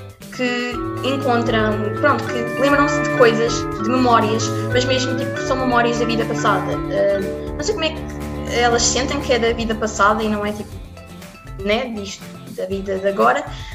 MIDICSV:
0, 0, Header, 1, 4, 480
1, 0, Start_track
1, 0, Tempo, 610376
1, 580, Time_signature, 5, 3, 24, 8
1, 3221, Tempo, 632911
1, 4181, Tempo, 671141
1, 4661, Tempo, 728155
1, 5621, Tempo, 762389
1, 9266, End_track
2, 0, Start_track
2, 0, Title_t, "Clarinet"
2, 0, Program_c, 0, 71
2, 357, Note_on_c, 0, 68, 69
2, 598, Note_on_c, 0, 66, 75
2, 610, Note_off_c, 0, 68, 0
2, 834, Note_on_c, 0, 68, 77
2, 846, Note_off_c, 0, 66, 0
2, 1310, Note_on_c, 0, 69, 76
2, 1322, Note_off_c, 0, 68, 0
2, 1785, Note_off_c, 0, 69, 0
2, 1792, Note_on_c, 0, 74, 98
2, 2732, Note_on_c, 0, 68, 74
2, 2744, Note_off_c, 0, 74, 0
2, 2975, Note_on_c, 0, 66, 84
2, 2986, Note_off_c, 0, 68, 0
2, 3453, Note_on_c, 0, 68, 71
2, 3464, Note_off_c, 0, 66, 0
2, 3671, Note_off_c, 0, 68, 0
2, 3676, Note_on_c, 0, 71, 76
2, 4043, Note_on_c, 0, 73, 76
2, 4055, Note_off_c, 0, 71, 0
2, 4166, Note_on_c, 0, 74, 77
2, 4178, Note_off_c, 0, 73, 0
2, 4886, Note_off_c, 0, 74, 0
2, 9266, End_track
3, 0, Start_track
3, 0, Title_t, "Marimba"
3, 0, Program_c, 1, 12
3, 582, Note_on_c, 1, 64, 64
3, 727, Note_off_c, 1, 64, 0
3, 820, Note_on_c, 1, 61, 55
3, 965, Note_off_c, 1, 61, 0
3, 1061, Note_on_c, 1, 64, 59
3, 1206, Note_off_c, 1, 64, 0
3, 1304, Note_on_c, 1, 66, 61
3, 1448, Note_off_c, 1, 66, 0
3, 1545, Note_on_c, 1, 64, 59
3, 1689, Note_off_c, 1, 64, 0
3, 1784, Note_on_c, 1, 66, 67
3, 1928, Note_off_c, 1, 66, 0
3, 2023, Note_on_c, 1, 62, 61
3, 2167, Note_off_c, 1, 62, 0
3, 2264, Note_on_c, 1, 64, 59
3, 2408, Note_off_c, 1, 64, 0
3, 2496, Note_on_c, 1, 66, 62
3, 2643, Note_off_c, 1, 66, 0
3, 2740, Note_on_c, 1, 64, 61
3, 2885, Note_off_c, 1, 64, 0
3, 2987, Note_on_c, 1, 64, 70
3, 3131, Note_off_c, 1, 64, 0
3, 3223, Note_on_c, 1, 61, 59
3, 3365, Note_off_c, 1, 61, 0
3, 3464, Note_on_c, 1, 64, 54
3, 3606, Note_off_c, 1, 64, 0
3, 3696, Note_on_c, 1, 66, 63
3, 3841, Note_off_c, 1, 66, 0
3, 3936, Note_on_c, 1, 64, 62
3, 4085, Note_off_c, 1, 64, 0
3, 4183, Note_on_c, 1, 66, 68
3, 4326, Note_off_c, 1, 66, 0
3, 4424, Note_on_c, 1, 62, 62
3, 4569, Note_off_c, 1, 62, 0
3, 4662, Note_on_c, 1, 64, 56
3, 4802, Note_off_c, 1, 64, 0
3, 4892, Note_on_c, 1, 66, 61
3, 5037, Note_off_c, 1, 66, 0
3, 5124, Note_on_c, 1, 64, 60
3, 5274, Note_off_c, 1, 64, 0
3, 5371, Note_on_c, 1, 62, 49
3, 5397, Note_on_c, 1, 66, 55
3, 5423, Note_on_c, 1, 69, 47
3, 5451, Note_on_c, 1, 74, 51
3, 7637, Note_off_c, 1, 62, 0
3, 7662, Note_off_c, 1, 66, 0
3, 7687, Note_off_c, 1, 69, 0
3, 7713, Note_off_c, 1, 74, 0
3, 9266, End_track
4, 0, Start_track
4, 0, Title_t, "Cello"
4, 0, Program_c, 2, 42
4, 575, Note_on_c, 2, 45, 64
4, 1781, Note_on_c, 2, 50, 75
4, 1793, Note_off_c, 2, 45, 0
4, 2986, Note_on_c, 2, 45, 75
4, 2998, Note_off_c, 2, 50, 0
4, 4182, Note_on_c, 2, 50, 72
4, 4192, Note_off_c, 2, 45, 0
4, 5352, Note_off_c, 2, 50, 0
4, 5373, Note_on_c, 2, 38, 81
4, 7639, Note_off_c, 2, 38, 0
4, 9266, End_track
0, 0, End_of_file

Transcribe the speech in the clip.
que encontram, pronto, que lembram-se de coisas, de memórias, mas mesmo tipo são memórias da vida passada. Uh, não sei como é que elas sentem que é da vida passada e não é tipo, né, disto, da vida de agora,